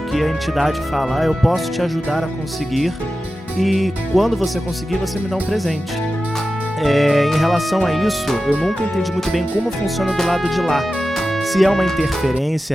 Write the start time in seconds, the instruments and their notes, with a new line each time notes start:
Already playing: steel-string acoustic guitar E2 E3 B3, twelve-string acoustic guitar E3 G#3 B3 E4, trumpet B4
0.11 upright bass C#2, twelve-string acoustic guitar C#3 E3 G#3 C#4 E4, upright piano C#4, trumpet C#5
0.34 twelve-string acoustic guitar G#3 C#4 E4
0.47 trumpet D#5
0.59 twelve-string acoustic guitar C#3 E3 G#3 C#4 E4, upright piano E4
0.83 twelve-string acoustic guitar G#3 C#4 E4, trumpet E5
1.07 upright bass B1, steel-string acoustic guitar B2, twelve-string acoustic guitar E3 B3 E4 F#4, upright piano F#4
1.31 twelve-string acoustic guitar B3 E4 F#4
1.55 twelve-string acoustic guitar B2 E3 B3 E4 F#4, upright piano E4
1.79 twelve-string acoustic guitar B3 E4 F#4
2.03 upright bass B1, twelve-string acoustic guitar B2 E3 B3 E4 F#4, upright piano E4, tambourine
2.17 tambourine
2.28 twelve-string acoustic guitar B3 E4 F#4
2.41 tambourine
2.52 twelve-string acoustic guitar E3 B3 E4 F#4, upright piano F#4, tambourine
2.76 twelve-string acoustic guitar B3 E4 F#4, tambourine
2.99 upright bass B1, twelve-string acoustic guitar B2 E3 B3 E4 F#4, upright piano G#4
3.23 upright bass F#2, twelve-string acoustic guitar B3 E4 F#4, tambourine
3.36 tambourine
3.48 upright bass F#2, twelve-string acoustic guitar E3 B3 E4 F#4, upright piano F#4, tambourine
3.60 tambourine
3.72 twelve-string acoustic guitar B3 E4 F#4, tambourine
3.96 upright bass B1, twelve-string acoustic guitar B2 E3 B3 E4 F#4, upright piano E4, tambourine
4.08 tambourine
4.20 twelve-string acoustic guitar B3 E4 F#4, tambourine
4.32 tambourine
4.44 twelve-string acoustic guitar E3 B3 E4 F#4, upright piano F#4, tambourine
4.68 twelve-string acoustic guitar B3 E4 F#4, tambourine
4.92 upright bass B1, twelve-string acoustic guitar B2 E3 B3 E4 F#4, upright piano G#4
5.16 upright bass F#2, twelve-string acoustic guitar B3 E4 F#4, tambourine
5.29 tambourine
5.40 upright bass F#2, twelve-string acoustic guitar E3 B3 E4 F#4, upright piano F#4, tambourine
5.53 tambourine
5.64 twelve-string acoustic guitar B3 E4 F#4, tambourine
5.88 upright bass A1, twelve-string acoustic guitar A2 E3 A3 B3 A4, upright piano E4
6.01 tambourine
6.12 twelve-string acoustic guitar A3 B3 A4, trumpet A4
6.24 tambourine
6.36 twelve-string acoustic guitar E3 A3 B3 A4, upright piano G#5, clap, tambourine
6.48 tambourine
6.60 twelve-string acoustic guitar A3 B3 A4, tambourine
6.84 twelve-string acoustic guitar A2 E3 A3 B3 A4, upright bass A2, upright piano A4, trumpet E5
7.08 twelve-string acoustic guitar A3 B3 A4, trumpet D#5, tambourine
7.32 upright bass A1, twelve-string acoustic guitar E3 A3 B3 A4, upright piano E4, clap, tambourine
7.55 twelve-string acoustic guitar A3 B3 A4, tambourine
7.69 tambourine
7.80 upright bass F#1, twelve-string acoustic guitar F#2 C#3 F#3 A3 C#4 F#4, upright piano F#4, trumpet D#5
7.92 tambourine
8.04 twelve-string acoustic guitar F#3 A3 C#4 F#4
8.15 tambourine
8.28 twelve-string acoustic guitar F#3 A3 C#4 F#4, upright piano G#4, trumpet C#5, clap, tambourine
8.40 tambourine
8.52 twelve-string acoustic guitar F#3 A3 C#4 F#4, trumpet C#5, tambourine
8.76 twelve-string acoustic guitar F#2 C#3 F#3 A3 C#4 F#4, upright bass F#2, trumpet A4, upright piano A4
9.00 twelve-string acoustic guitar F#3 A3 C#4 F#4
9.12 tambourine
9.23 upright bass D#2, twelve-string acoustic guitar F#3 A3 C#4 F#4, upright piano E4, clap, tambourine
9.36 tambourine
9.48 twelve-string acoustic guitar F#3 A3 C#4 F#4, tambourine
9.60 tambourine
9.71 upright bass E1, twelve-string acoustic guitar E2 B2 E3 G#3 B3 G#4, upright piano E4
9.84 tambourine
9.95 twelve-string acoustic guitar E3 G#3 B3 G#4, trumpet G#4
10.08 tambourine
10.20 twelve-string acoustic guitar E3 G#3 B3 G#4, upright piano F#4, clap, tambourine
10.33 tambourine
10.44 twelve-string acoustic guitar E3 G#3 B3 G#4, tambourine
10.68 twelve-string acoustic guitar E2 B2 E3 G#3 B3 G#4, upright bass E2, upright piano G#4, trumpet D#5
10.92 twelve-string acoustic guitar E3 G#3 B3 G#4, trumpet C#5, tambourine
11.05 tambourine
11.16 upright bass G#2, twelve-string acoustic guitar E3 G#3 B3 G#4, upright piano E4, clap, tambourine
11.28 tambourine
11.40 twelve-string acoustic guitar E3 G#3 B3 G#4, tambourine
11.52 tambourine
11.64 upright bass C#2, twelve-string acoustic guitar C#3 E3 G#3 C#4 E4, upright piano E4, trumpet C#5
11.88 twelve-string acoustic guitar G#3 C#4 E4, clap, tambourine
12.00 tambourine
12.12 twelve-string acoustic guitar E3 G#3 C#4 E4, upright piano G#4, trumpet B4, clap, tambourine
12.25 tambourine
12.35 twelve-string acoustic guitar E4